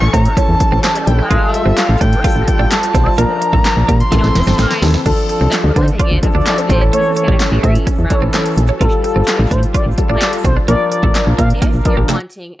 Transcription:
Already playing: analog synth pad E3 C#4 A4, erhu C#6
0.02 fm bass A1
0.13 fm bass A2, clean electric guitar C4, erhu A#5, kick, closed hi-hat
0.25 closed hi-hat
0.37 grand piano E3 C#4 A4, clean electric guitar C#4, erhu A5, kick, closed hi-hat
0.49 fm bass E2
0.60 muted clean electric guitar stroke, kick, closed hi-hat
0.72 fm bass A1, clean electric guitar C4
0.84 clean electric guitar C4, erhu A5, snare, clap, closed hi-hat
0.95 muted clean electric guitar stroke, closed hi-hat
1.07 fm bass A#1, grand piano E3 C#4 A4, erhu G5, closed hi-hat
1.19 clean electric guitar C#4
1.31 fm bass A1, grand piano G3 F4 A4, analog synth pad G3 F4 A4, clean electric guitar F4, erhu F5, kick, closed hi-hat
1.54 erhu E5, muted clean electric guitar stroke, closed hi-hat
1.66 fm bass G1, clean electric guitar C4
1.77 erhu F5, snare, clap, closed hi-hat
1.89 fm bass A1
2.01 fm bass A2, clean electric guitar D4, erhu G5, kick, closed hi-hat
2.13 closed hi-hat
2.24 grand piano G3 F4 A4, clean electric guitar F4, kick, closed hi-hat
2.36 fm bass A1
2.48 erhu G5, muted clean electric guitar stroke, kick, closed hi-hat
2.59 fm bass A1, clean electric guitar D4
2.71 erhu A5, muted clean electric guitar stroke, snare, clap, closed hi-hat
2.83 closed hi-hat
2.95 fm bass B1, grand piano G3 F4 C5, clean electric guitar C4, kick, closed hi-hat
3.06 clean electric guitar D4
3.18 fm bass A#1, grand piano F3 D4 A#4, analog synth pad F3 D4 A#4, clean electric guitar A#3, erhu A#5, closed hi-hat
3.42 muted clean electric guitar stroke, closed hi-hat
3.53 fm bass A1, clean electric guitar A3, kick
3.65 snare, clap, closed hi-hat
3.77 fm bass A#1
3.88 fm bass A#2, clean electric guitar G3, kick, closed hi-hat
4.00 erhu C6, closed hi-hat
4.12 fm bass A1, grand piano E3 C4 A4, analog synth pad E3 C4 A4, clean electric guitar A3, kick, snare, closed hi-hat
4.24 fm bass A1, snare
4.35 fm bass E1, muted clean electric guitar stroke, snare, closed hi-hat
4.47 fm bass G1, clean electric guitar C4, snare
4.59 fm bass A1, clean electric guitar C4, snare, clap, closed hi-hat
4.71 muted clean electric guitar stroke, snare, closed hi-hat
4.82 fm bass D#2, grand piano E3 C4 A4, snare, open hi-hat
4.94 clean electric guitar A3, snare
5.05 fm bass D2, grand piano F3 D4 A4, analog synth pad F3 D4 A4, clean electric guitar D4, analog synth lead A4, kick, closed hi-hat, crash
5.29 analog synth lead A4, muted clean electric guitar stroke, closed hi-hat
5.41 fm bass C2, clean electric guitar C4
5.52 snare, clap, closed hi-hat
5.64 fm bass D2
5.76 fm bass D3, clean electric guitar D4, analog synth lead C5, kick, closed hi-hat
5.88 closed hi-hat
5.99 clean electric guitar F4, analog synth lead D5, kick, closed hi-hat
6.11 fm bass D2
6.23 grand piano F3 D4 A4, muted clean electric guitar stroke, kick, closed hi-hat
6.35 fm bass D2, clean electric guitar D4, analog synth lead D5
6.46 analog synth lead D5, muted clean electric guitar stroke, snare, clap, closed hi-hat
6.58 closed hi-hat
6.70 fm bass A1, grand piano E3 C#4 A4, analog synth pad E3 C#4, clean electric guitar C4, analog synth lead C5, kick, closed hi-hat
6.81 clean electric guitar C#4
6.93 clean electric guitar A3, analog synth lead C#5, closed hi-hat
7.16 analog synth lead C#5, muted clean electric guitar stroke, closed hi-hat
7.28 fm bass A1, clean electric guitar G3, kick
7.40 snare, clap, closed hi-hat
7.52 fm bass A1
7.63 fm bass A2, clean electric guitar C4, analog synth lead E5, kick, closed hi-hat
7.75 closed hi-hat
7.87 clean electric guitar C#4, kick, closed hi-hat
7.99 fm bass E2
8.10 grand piano E3 C#4 A4, analog synth lead C#5, muted clean electric guitar stroke, kick, closed hi-hat
8.22 fm bass A1, clean electric guitar C4
8.34 clean electric guitar C4, snare, clap, closed hi-hat
8.46 muted clean electric guitar stroke, closed hi-hat
8.57 fm bass A#1, closed hi-hat
8.69 clean electric guitar C#4
8.80 fm bass A1, grand piano G3 F4 A4, analog synth pad G3 F4, clean electric guitar F4, analog synth lead A4, kick, closed hi-hat
9.04 analog synth lead A4, muted clean electric guitar stroke, closed hi-hat
9.16 fm bass G1, clean electric guitar C4
9.28 snare, clap, closed hi-hat
9.39 fm bass A1
9.51 fm bass A2, clean electric guitar D4, analog synth lead C5, kick, closed hi-hat
9.63 closed hi-hat
9.74 clean electric guitar F4, analog synth lead D5, kick, closed hi-hat
9.86 fm bass A1
9.98 grand piano G3 F4 A4, muted clean electric guitar stroke, kick, closed hi-hat
10.10 fm bass A1, clean electric guitar D4, analog synth lead D5
10.21 analog synth lead D5, muted clean electric guitar stroke, snare, clap, closed hi-hat
10.33 closed hi-hat
10.45 fm bass B1, clean electric guitar C4, analog synth lead C5, kick, closed hi-hat
10.57 clean electric guitar D4
10.68 fm bass A#1, grand piano F3 D4 A#4, analog synth pad F3 D4 A#4, clean electric guitar A#3, analog synth lead D5, closed hi-hat
10.91 analog synth lead D5, muted clean electric guitar stroke, closed hi-hat
11.03 fm bass A1, clean electric guitar A3, kick
11.15 snare, clap, closed hi-hat
11.27 fm bass A#1
11.38 fm bass A#2, clean electric guitar A#3, analog synth lead F5, kick, closed hi-hat
11.50 closed hi-hat
11.62 clean electric guitar A#3, kick, closed hi-hat
11.74 fm bass A#1
11.85 grand piano F3 D4 A#4, analog synth lead D5, muted clean electric guitar stroke, kick, closed hi-hat
11.97 fm bass A#1, clean electric guitar G3
12.09 clean electric guitar A3, clap, closed hi-hat, high tom

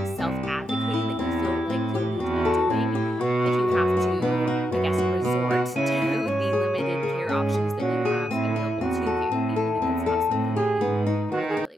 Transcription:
Already playing: cello G2, nylon-string guitar G4
0.18 cello C2, nylon-string guitar C4
0.43 nylon-string guitar G4
0.68 cello A2, clarinet C4, nylon-string guitar C4, crotales A7
0.94 nylon-string guitar E4
1.19 cello E2, nylon-string guitar C4, clarinet E4
1.45 nylon-string guitar G4
1.70 cello A2, nylon-string guitar C4
1.95 nylon-string guitar G4
2.13 clarinet F4
2.19 cello E2, nylon-string guitar C4, clarinet F#4
2.45 nylon-string guitar A4
2.70 cello A2, nylon-string guitar C4, clarinet E4
2.95 nylon-string guitar G4
3.21 cello B2, nylon-string guitar B3, clarinet F#4
3.46 nylon-string guitar D#4
3.71 cello F#2, nylon-string guitar B3
3.97 nylon-string guitar F#4
4.21 cello B2, nylon-string guitar B3, clarinet D#4
4.47 nylon-string guitar F#4
4.71 cello F#2, nylon-string guitar B3, clarinet F#4
4.98 nylon-string guitar F#4
5.24 cello B2, nylon-string guitar B3
5.50 flugelhorn F#4, nylon-string guitar F#4
5.76 cello C#3, nylon-string guitar C#4, flugelhorn E4, crotales D#7
6.02 nylon-string guitar E4
6.27 cello G#2, nylon-string guitar C#4, flugelhorn C#5
6.53 nylon-string guitar G#4
6.77 cello C#3, nylon-string guitar C#4, flugelhorn A#4
7.03 nylon-string guitar G#4
7.28 cello G#2, nylon-string guitar C#4, flugelhorn G#4
7.54 nylon-string guitar G#4
7.80 cello A#2, nylon-string guitar C#4, flugelhorn F#4
8.05 nylon-string guitar G#4, crotales D#7
8.30 cello A2, nylon-string guitar C4, flugelhorn E4
8.56 nylon-string guitar E4
8.81 cello E2, nylon-string guitar C4, flugelhorn F#4
9.07 nylon-string guitar A4
9.31 cello A2, nylon-string guitar C4, flugelhorn E4
9.56 nylon-string guitar A4
9.81 cello E2, nylon-string guitar C4
10.06 nylon-string guitar A4
10.31 cello A2, nylon-string guitar C4
10.56 nylon-string guitar G4, flugelhorn G#4
10.80 cello G#2, nylon-string guitar B3, clarinet D#4
11.06 nylon-string guitar D#4
11.32 cello D#3, nylon-string guitar B3, flugelhorn F#4
11.49 flugelhorn G#4
11.57 nylon-string guitar G#4

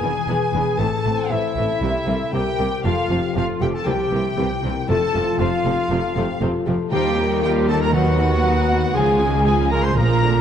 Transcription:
Already playing: harp E3, french horn section G#4, clarinet G#4, trumpet G#4, flute G#5, violin section G#5
0.02 double bass section E1, cello section E2, viola section E3 B3, harp B3, violin section B3 D4
0.28 double bass section E1, cello section E2, viola section E3 B3, violin section B3 D4, french horn section B4, harp B4
0.53 double bass section E1, cello section E2, viola section E3 B3, harp B3, violin section B3 D4
0.78 double bass section A1, cello section A2, harp A2, viola section E3 A3, violin section C4 A5, clarinet A4, french horn section A4, trumpet A4, flute A5
1.04 double bass section A1, cello section A2, viola section E3 A3, violin section C4, harp C4, french horn section C5
1.29 double bass section A1, cello section A2, viola section E3 A3, violin section C4 E5, clarinet E4, trumpet E4, harp A4, french horn section C5, flute E5
1.56 double bass section A1, cello section A2, viola section E3 A3, violin section C4, harp C4, french horn section A4
1.82 cello section C2, double bass section C2, viola section C3 G3, harp C3, violin section A#3 C4, french horn section G4
2.07 cello section C2, double bass section C2, viola section C3 G3, violin section A#3 C4, harp C4, french horn section A4
2.33 cello section C2, double bass section C2, viola section C3 G3, violin section A#3 C4 G5, clarinet G4, trumpet G4, harp G4, french horn section A#4, flute G5
2.58 cello section C2, double bass section C2, viola section C3 G3, violin section A#3 C4, harp C4
2.84 double bass section F1, cello section F2, viola section C3 F3, harp F3, violin section A3 C4 F5, clarinet F4, trumpet F4, french horn section A4, flute F5
3.09 double bass section F1, cello section F2, viola section C3 F3, violin section A3 C4, harp F4, french horn section G4
3.35 double bass section F1, cello section F2, viola section C3 F3, violin section A3 C4 F5, clarinet F4, trumpet F4, french horn section A4, harp A4, flute F5
3.61 double bass section F1, cello section F2, viola section C3 F3, violin section A3 C4 G5, harp F4, clarinet G4, trumpet G4, flute G5
3.73 trumpet A4, clarinet A4, flute A5, violin section A5
3.86 cello section C2, double bass section C2, viola section C3 E3, harp C3, violin section A#3 C4 G5, trumpet G4, french horn section G4, clarinet G4, flute G5
4.11 cello section C2, double bass section C2, viola section C3 E3, violin section A#3 C4, harp C4, french horn section E4
4.37 cello section C2, double bass section C2, viola section C3 E3, violin section A#3 C4, harp E4, french horn section G4
4.63 double bass section C2, cello section C2, viola section C3 E3, violin section A#3 C4, harp C4, french horn section A#4
4.88 double bass section F1, cello section F2, viola section C3 F3, harp F3, violin section A3 C4 A5, trumpet A4, french horn section A4, clarinet A4, flute A5
5.14 double bass section F1, cello section F2, viola section C3 F3, violin section A3 C4, french horn section F4, harp F4
5.39 double bass section F1, cello section F2, viola section C3 F3, violin section A3 C4 F5, trumpet F4, clarinet F4, harp A4, flute F5
5.65 double bass section F1, cello section F2, viola section C3 F3, violin section A3 C4, harp F4
5.89 double bass section F1, cello section F2, viola section C3 F3, violin section A3 C4, harp C4, french horn section A4
6.16 double bass section F1, cello section F2, viola section C3 F3, violin section A3 C4, harp F4, french horn section G4
6.41 double bass section F1, cello section F2, viola section C3 F3, violin section A3 C4, french horn section F4, harp A4
6.66 double bass section F1, cello section F2, viola section C3 F3, violin section A3 C4, harp F4, french horn section A4
6.91 double bass section D#2, cello section D#2, timpani D#3, harp D#3, viola section F3 G3, violin section D#4 F4 G5, clarinet G4, trumpet G4, french horn section C5, flute G5
7.16 viola section D#3 G3, violin section A#3 D#4, harp D#4, french horn section A#4
7.43 viola section F3 G3, violin section D#4 F4 G5, harp F4, clarinet G4, trumpet G4, flute G5
7.67 viola section D#3 G3, violin section A#3 D#4 A5, harp D#4, trumpet A4, clarinet A4, flute A5
7.80 trumpet A#4, clarinet A#4, flute A#5, violin section A#5
7.92 timpani D#3, harp D#3, viola section F#3, violin section D#4 F#5, trumpet F#4, clarinet F#4, french horn section B4, flute F#5
8.18 viola section D#3, violin section B3 F#4, harp D#4
8.43 viola section F#3, violin section D#4, harp F#4
8.68 viola section D#3, violin section B3 F#4, harp D#4
8.94 cello section C#2, double bass section C#2, harp C#3, viola section F3, violin section C#4 F4 G#5, french horn section G#4, clarinet G#4, trumpet G#4, flute G#5
9.19 viola section C#3 G#3, violin section G#3 G#4, harp F4
9.45 viola section F3, harp G#3, violin section C#4 F4 G#5, french horn section F4, clarinet G#4, trumpet G#4, flute G#5
9.71 viola section C#3 G#3, violin section G#3 G#4 A#5, harp F4, clarinet A#4, trumpet A#4, flute A#5
9.82 clarinet C5, trumpet C5, violin section C6, flute C6
9.96 double bass section A#1, timpani A#2, cello section A#2, harp A#2, viola section F3, violin section A#3 F4 A#5, french horn section F4, clarinet A#4, trumpet A#4, flute A#5
10.22 viola section D3 A#3, violin section C4 D4, harp D4

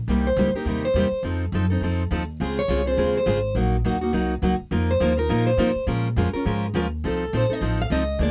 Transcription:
0.08 upright bass C2, steel-string acoustic guitar C3 G3 A#3 D#4 G4
0.27 steel-string acoustic guitar C5
0.37 upright bass C#2, steel-string acoustic guitar C3 G3 A#3 D#4 G4
0.54 steel-string acoustic guitar A#3 D#4 G4 A#4, muted upright bass stroke
0.65 upright bass D#2, steel-string acoustic guitar C3 G3 A#3 D#4 G4
0.85 steel-string acoustic guitar C5
0.94 upright bass E2, steel-string acoustic guitar C3 G3 A#3 D#4 G4
1.11 muted upright bass stroke
1.23 upright bass F2, steel-string acoustic guitar F3 C4 D#4 A4
1.52 upright bass F#2, steel-string acoustic guitar F3 C4 D#4 A4
1.70 steel-string acoustic guitar C4 D#4 A4
1.81 upright bass F2, steel-string acoustic guitar F3 C4 D#4 A4
2.11 upright bass D#2, steel-string acoustic guitar F3 C4 D#4 A4
2.40 upright bass C#2, steel-string acoustic guitar C#3 G#3 C4 F4 G#4
2.59 steel-string acoustic guitar C#5
2.68 upright bass C2, steel-string acoustic guitar C#3 G#3 C4 F4 G#4
2.86 steel-string acoustic guitar C4 F4 G#4 C5
2.97 upright bass D#2, steel-string acoustic guitar C#3 G#3 C4 F4 G#4
3.17 steel-string acoustic guitar C5
3.26 upright bass G#1, steel-string acoustic guitar C#3 G#3 C4 F4 G#4
3.55 upright bass A#1, steel-string acoustic guitar F#3 A#3 D#4 F#4
3.85 upright bass D#2, steel-string acoustic guitar F#3 A#3 D#4 F#4
4.01 steel-string acoustic guitar A#3 D#4 F#4
4.13 upright bass C2, steel-string acoustic guitar F#3 A#3 D#4 F#4
4.42 upright bass C#2, steel-string acoustic guitar F#3 A#3 D#4 F#4
4.60 muted upright bass stroke
4.71 upright bass F2, steel-string acoustic guitar F3 A#3 D#4 F4 A#4
4.91 steel-string acoustic guitar C5
5.00 upright bass D#2, steel-string acoustic guitar F3 A#3 D#4 F4 A#4
5.17 steel-string acoustic guitar D#4 F4 A#4
5.29 upright bass A#2, steel-string acoustic guitar F3 A#3 D#4 F4 A#4
5.47 steel-string acoustic guitar C5
5.57 upright bass C3, steel-string acoustic guitar F3 A#3 D#4 F4 A#4
5.75 muted upright bass stroke
5.87 upright bass A#2, steel-string acoustic guitar F3 G#3 C#4 F4 A#4
6.16 upright bass F2, steel-string acoustic guitar F3 G#3 C#4 F4 A#4
6.33 steel-string acoustic guitar C#4 F4 A#4, muted upright bass stroke
6.45 upright bass G#2, steel-string acoustic guitar F3 G#3 C#4 F4 A#4
6.74 upright bass D#2, steel-string acoustic guitar F3 G#3 C#4 F4 A#4
7.04 upright bass C2, steel-string acoustic guitar F3 C4 D#4 A4
7.33 upright bass A#1, steel-string acoustic guitar F3 C4 D#4 A4
7.37 steel-string acoustic guitar C5
7.49 steel-string acoustic guitar C4 D#4 A4 D#5, muted upright bass stroke
7.61 upright bass A1, steel-string acoustic guitar F3 C4 D#4 A4
7.82 steel-string acoustic guitar F5
7.90 upright bass C#2, steel-string acoustic guitar F3 C4 D#4 A4 D#5
8.19 upright bass D2, steel-string acoustic guitar F3 A#3 D4 G#4
8.23 steel-string acoustic guitar D5

